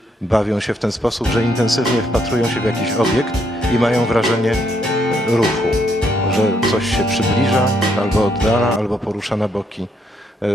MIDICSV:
0, 0, Header, 1, 4, 480
1, 0, Start_track
1, 0, Tempo, 596421
1, 1006, Time_signature, 4, 2, 24, 8
1, 7050, End_track
2, 0, Start_track
2, 0, Title_t, "Steel-string acoustic guitar"
2, 0, Program_c, 0, 25
2, 997, Note_on_c, 0, 46, 65
2, 1001, Note_on_c, 0, 53, 72
2, 1007, Note_on_c, 0, 60, 67
2, 1012, Note_on_c, 0, 62, 68
2, 1014, Note_on_c, 0, 65, 64
2, 1715, Note_off_c, 0, 65, 0
2, 1718, Note_on_c, 0, 65, 46
2, 1719, Note_off_c, 0, 62, 0
2, 1722, Note_off_c, 0, 46, 0
2, 1728, Note_on_c, 0, 62, 39
2, 1740, Note_off_c, 0, 60, 0
2, 1743, Note_on_c, 0, 60, 38
2, 1958, Note_on_c, 0, 46, 75
2, 1961, Note_off_c, 0, 60, 0
2, 1963, Note_off_c, 0, 65, 0
2, 1965, Note_off_c, 0, 53, 0
2, 1966, Note_off_c, 0, 62, 0
2, 1968, Note_on_c, 0, 53, 76
2, 1970, Note_on_c, 0, 60, 66
2, 1975, Note_on_c, 0, 62, 71
2, 1984, Note_on_c, 0, 65, 77
2, 2186, Note_off_c, 0, 65, 0
2, 2195, Note_on_c, 0, 65, 47
2, 2202, Note_off_c, 0, 62, 0
2, 2203, Note_off_c, 0, 46, 0
2, 2208, Note_off_c, 0, 53, 0
2, 2209, Note_off_c, 0, 60, 0
2, 2212, Note_on_c, 0, 62, 43
2, 2223, Note_on_c, 0, 60, 36
2, 2435, Note_off_c, 0, 60, 0
2, 2439, Note_on_c, 0, 53, 52
2, 2442, Note_off_c, 0, 65, 0
2, 2445, Note_on_c, 0, 60, 57
2, 2450, Note_off_c, 0, 62, 0
2, 2460, Note_on_c, 0, 62, 64
2, 2469, Note_on_c, 0, 65, 60
2, 2906, Note_off_c, 0, 53, 0
2, 2908, Note_on_c, 0, 41, 66
2, 2915, Note_on_c, 0, 48, 68
2, 2916, Note_on_c, 0, 53, 76
2, 2917, Note_off_c, 0, 60, 0
2, 2923, Note_off_c, 0, 62, 0
2, 2924, Note_off_c, 0, 65, 0
2, 2926, Note_on_c, 0, 57, 64
2, 2926, Note_on_c, 0, 60, 69
2, 2928, Note_on_c, 0, 69, 72
2, 3143, Note_off_c, 0, 69, 0
2, 3153, Note_on_c, 0, 69, 49
2, 3155, Note_off_c, 0, 60, 0
2, 3158, Note_off_c, 0, 41, 0
2, 3159, Note_off_c, 0, 57, 0
2, 3162, Note_off_c, 0, 48, 0
2, 3162, Note_off_c, 0, 53, 0
2, 3165, Note_on_c, 0, 60, 41
2, 3168, Note_on_c, 0, 57, 40
2, 3179, Note_on_c, 0, 53, 39
2, 3629, Note_off_c, 0, 69, 0
2, 3638, Note_off_c, 0, 60, 0
2, 3638, Note_on_c, 0, 69, 49
2, 3646, Note_off_c, 0, 57, 0
2, 3648, Note_on_c, 0, 60, 49
2, 3654, Note_off_c, 0, 53, 0
2, 3655, Note_on_c, 0, 57, 40
2, 3663, Note_on_c, 0, 53, 37
2, 3881, Note_off_c, 0, 57, 0
2, 3884, Note_off_c, 0, 69, 0
2, 3885, Note_off_c, 0, 53, 0
2, 3885, Note_on_c, 0, 41, 71
2, 3886, Note_on_c, 0, 48, 70
2, 3888, Note_off_c, 0, 60, 0
2, 3891, Note_on_c, 0, 57, 80
2, 3894, Note_on_c, 0, 53, 80
2, 3899, Note_on_c, 0, 60, 78
2, 3901, Note_on_c, 0, 69, 79
2, 4106, Note_off_c, 0, 69, 0
2, 4115, Note_off_c, 0, 60, 0
2, 4116, Note_on_c, 0, 69, 49
2, 4124, Note_off_c, 0, 57, 0
2, 4125, Note_on_c, 0, 60, 45
2, 4127, Note_off_c, 0, 41, 0
2, 4127, Note_off_c, 0, 48, 0
2, 4129, Note_off_c, 0, 53, 0
2, 4134, Note_on_c, 0, 57, 48
2, 4139, Note_on_c, 0, 53, 42
2, 4349, Note_off_c, 0, 53, 0
2, 4356, Note_off_c, 0, 57, 0
2, 4359, Note_on_c, 0, 53, 56
2, 4362, Note_off_c, 0, 60, 0
2, 4363, Note_off_c, 0, 69, 0
2, 4365, Note_on_c, 0, 57, 66
2, 4372, Note_on_c, 0, 60, 67
2, 4381, Note_on_c, 0, 69, 68
2, 4840, Note_on_c, 0, 43, 64
2, 4842, Note_off_c, 0, 53, 0
2, 4844, Note_on_c, 0, 50, 64
2, 4845, Note_on_c, 0, 55, 75
2, 4847, Note_off_c, 0, 57, 0
2, 4848, Note_off_c, 0, 60, 0
2, 4850, Note_on_c, 0, 58, 63
2, 4851, Note_on_c, 0, 62, 68
2, 4854, Note_off_c, 0, 69, 0
2, 4857, Note_on_c, 0, 67, 71
2, 5075, Note_off_c, 0, 67, 0
2, 5084, Note_off_c, 0, 43, 0
2, 5085, Note_on_c, 0, 67, 43
2, 5086, Note_off_c, 0, 50, 0
2, 5087, Note_off_c, 0, 55, 0
2, 5089, Note_off_c, 0, 58, 0
2, 5090, Note_off_c, 0, 62, 0
2, 5101, Note_on_c, 0, 62, 43
2, 5111, Note_on_c, 0, 58, 42
2, 5114, Note_on_c, 0, 55, 43
2, 5553, Note_off_c, 0, 67, 0
2, 5563, Note_on_c, 0, 67, 47
2, 5575, Note_off_c, 0, 62, 0
2, 5578, Note_on_c, 0, 62, 44
2, 5581, Note_off_c, 0, 55, 0
2, 5582, Note_off_c, 0, 58, 0
2, 5586, Note_on_c, 0, 58, 44
2, 5595, Note_on_c, 0, 55, 39
2, 5805, Note_off_c, 0, 67, 0
2, 5805, Note_on_c, 0, 43, 70
2, 5807, Note_off_c, 0, 55, 0
2, 5809, Note_off_c, 0, 58, 0
2, 5810, Note_off_c, 0, 62, 0
2, 5810, Note_on_c, 0, 50, 75
2, 5817, Note_on_c, 0, 55, 74
2, 5819, Note_on_c, 0, 58, 85
2, 5819, Note_on_c, 0, 62, 80
2, 5824, Note_on_c, 0, 67, 82
2, 6034, Note_off_c, 0, 67, 0
2, 6043, Note_off_c, 0, 62, 0
2, 6044, Note_on_c, 0, 67, 51
2, 6046, Note_off_c, 0, 43, 0
2, 6049, Note_off_c, 0, 50, 0
2, 6051, Note_off_c, 0, 58, 0
2, 6052, Note_off_c, 0, 55, 0
2, 6053, Note_on_c, 0, 62, 46
2, 6061, Note_on_c, 0, 58, 45
2, 6070, Note_on_c, 0, 55, 46
2, 6276, Note_off_c, 0, 55, 0
2, 6286, Note_off_c, 0, 67, 0
2, 6286, Note_on_c, 0, 55, 60
2, 6287, Note_off_c, 0, 58, 0
2, 6290, Note_off_c, 0, 62, 0
2, 6297, Note_on_c, 0, 58, 62
2, 6306, Note_on_c, 0, 62, 60
2, 6312, Note_on_c, 0, 67, 67
2, 6758, Note_off_c, 0, 55, 0
2, 6758, Note_on_c, 0, 43, 76
2, 6761, Note_on_c, 0, 50, 68
2, 6767, Note_on_c, 0, 55, 68
2, 6770, Note_off_c, 0, 58, 0
2, 6771, Note_off_c, 0, 67, 0
2, 6772, Note_off_c, 0, 62, 0
2, 6774, Note_on_c, 0, 58, 68
2, 6775, Note_on_c, 0, 62, 78
2, 6781, Note_on_c, 0, 67, 75
2, 7050, Note_off_c, 0, 43, 0
2, 7050, Note_off_c, 0, 50, 0
2, 7050, Note_off_c, 0, 55, 0
2, 7050, Note_off_c, 0, 58, 0
2, 7050, Note_off_c, 0, 62, 0
2, 7050, Note_off_c, 0, 67, 0
2, 7050, End_track
3, 0, Start_track
3, 0, Title_t, "Fingered electric bass"
3, 0, Program_c, 1, 33
3, 4851, Note_on_c, 1, 31, 83
3, 5042, Note_off_c, 1, 31, 0
3, 5328, Note_on_c, 1, 31, 78
3, 5713, Note_off_c, 1, 31, 0
3, 5807, Note_on_c, 1, 43, 73
3, 6385, Note_off_c, 1, 43, 0
3, 6527, Note_on_c, 1, 31, 76
3, 6720, Note_off_c, 1, 31, 0
3, 6770, Note_on_c, 1, 31, 82
3, 6961, Note_off_c, 1, 31, 0
3, 7050, End_track
4, 0, Start_track
4, 0, Title_t, "Drums"
4, 1008, Note_on_c, 9, 36, 86
4, 1012, Note_on_c, 9, 42, 52
4, 1089, Note_off_c, 9, 36, 0
4, 1093, Note_off_c, 9, 42, 0
4, 1249, Note_on_c, 9, 42, 49
4, 1330, Note_off_c, 9, 42, 0
4, 1487, Note_on_c, 9, 42, 57
4, 1493, Note_on_c, 9, 37, 92
4, 1567, Note_off_c, 9, 42, 0
4, 1574, Note_off_c, 9, 37, 0
4, 1728, Note_on_c, 9, 42, 53
4, 1729, Note_on_c, 9, 36, 72
4, 1808, Note_off_c, 9, 42, 0
4, 1809, Note_off_c, 9, 36, 0
4, 1846, Note_on_c, 9, 42, 48
4, 1927, Note_off_c, 9, 42, 0
4, 1965, Note_on_c, 9, 42, 50
4, 2045, Note_off_c, 9, 42, 0
4, 2209, Note_on_c, 9, 42, 53
4, 2290, Note_off_c, 9, 42, 0
4, 2325, Note_on_c, 9, 42, 57
4, 2406, Note_off_c, 9, 42, 0
4, 2446, Note_on_c, 9, 42, 51
4, 2453, Note_on_c, 9, 37, 80
4, 2527, Note_off_c, 9, 42, 0
4, 2533, Note_off_c, 9, 37, 0
4, 2686, Note_on_c, 9, 42, 51
4, 2689, Note_on_c, 9, 36, 76
4, 2767, Note_off_c, 9, 42, 0
4, 2769, Note_off_c, 9, 36, 0
4, 2924, Note_on_c, 9, 42, 49
4, 2928, Note_on_c, 9, 36, 85
4, 3004, Note_off_c, 9, 42, 0
4, 3008, Note_off_c, 9, 36, 0
4, 3165, Note_on_c, 9, 42, 51
4, 3246, Note_off_c, 9, 42, 0
4, 3404, Note_on_c, 9, 42, 52
4, 3410, Note_on_c, 9, 37, 99
4, 3484, Note_off_c, 9, 42, 0
4, 3491, Note_off_c, 9, 37, 0
4, 3648, Note_on_c, 9, 42, 51
4, 3650, Note_on_c, 9, 36, 69
4, 3728, Note_off_c, 9, 42, 0
4, 3730, Note_off_c, 9, 36, 0
4, 3768, Note_on_c, 9, 42, 45
4, 3849, Note_off_c, 9, 42, 0
4, 3886, Note_on_c, 9, 42, 53
4, 3967, Note_off_c, 9, 42, 0
4, 4128, Note_on_c, 9, 42, 49
4, 4209, Note_off_c, 9, 42, 0
4, 4249, Note_on_c, 9, 42, 49
4, 4329, Note_off_c, 9, 42, 0
4, 4363, Note_on_c, 9, 42, 45
4, 4370, Note_on_c, 9, 37, 86
4, 4444, Note_off_c, 9, 42, 0
4, 4450, Note_off_c, 9, 37, 0
4, 4609, Note_on_c, 9, 36, 71
4, 4609, Note_on_c, 9, 42, 56
4, 4689, Note_off_c, 9, 36, 0
4, 4689, Note_off_c, 9, 42, 0
4, 4729, Note_on_c, 9, 42, 51
4, 4810, Note_off_c, 9, 42, 0
4, 4845, Note_on_c, 9, 42, 51
4, 4849, Note_on_c, 9, 36, 84
4, 4926, Note_off_c, 9, 42, 0
4, 4929, Note_off_c, 9, 36, 0
4, 5092, Note_on_c, 9, 42, 54
4, 5173, Note_off_c, 9, 42, 0
4, 5330, Note_on_c, 9, 42, 56
4, 5336, Note_on_c, 9, 37, 105
4, 5411, Note_off_c, 9, 42, 0
4, 5417, Note_off_c, 9, 37, 0
4, 5570, Note_on_c, 9, 36, 70
4, 5570, Note_on_c, 9, 42, 52
4, 5651, Note_off_c, 9, 36, 0
4, 5651, Note_off_c, 9, 42, 0
4, 5693, Note_on_c, 9, 42, 50
4, 5773, Note_off_c, 9, 42, 0
4, 5810, Note_on_c, 9, 42, 51
4, 5891, Note_off_c, 9, 42, 0
4, 6052, Note_on_c, 9, 42, 58
4, 6132, Note_off_c, 9, 42, 0
4, 6170, Note_on_c, 9, 42, 55
4, 6250, Note_off_c, 9, 42, 0
4, 6289, Note_on_c, 9, 42, 55
4, 6296, Note_on_c, 9, 37, 95
4, 6370, Note_off_c, 9, 42, 0
4, 6376, Note_off_c, 9, 37, 0
4, 6529, Note_on_c, 9, 42, 59
4, 6530, Note_on_c, 9, 36, 75
4, 6610, Note_off_c, 9, 36, 0
4, 6610, Note_off_c, 9, 42, 0
4, 6770, Note_on_c, 9, 36, 88
4, 6772, Note_on_c, 9, 42, 53
4, 6851, Note_off_c, 9, 36, 0
4, 6853, Note_off_c, 9, 42, 0
4, 7012, Note_on_c, 9, 42, 52
4, 7050, Note_off_c, 9, 42, 0
4, 7050, End_track
0, 0, End_of_file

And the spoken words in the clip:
bawią się w ten sposób, że intensywnie wpatrują się w jakiś obiekt i mają wrażenie ruchu, że coś się przybliża, albo oddala, albo porusza na boki.